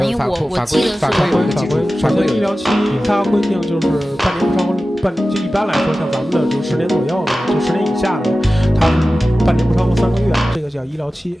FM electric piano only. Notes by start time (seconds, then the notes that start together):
0.74 G#3 B3 D#4 F#4 A#4
1.31 G#3 B3 D#4 F#4 G#4
2.09 G#3 B3 D#4 F#4 C#5
2.66 G#3 B3 D#4 F#4 B4
3.24 G#3 A#3 C#4 F4 A#4
3.82 G#3 A#3 C#4 F4 A#4
4.40 G#3 A#3 C#4 F4 G#4
5.17 G3 A#3 C#4 D#4 D#5
5.74 G3 A#3 C#4 D#4 C#5
6.32 G#3 B3 D#4 F#4 A#4
6.89 G#3 B3 D#4 F#4 A#4
7.47 G#3 B3 D#4 F#4 G#4
8.24 G#3 B3 D#4 F#4 C#5
8.82 G#3 B3 D#4 F#4 B4
9.39 G#3 A#3 C#4 F4 A#4
9.97 G#3 A#3 C#4 F4 A#4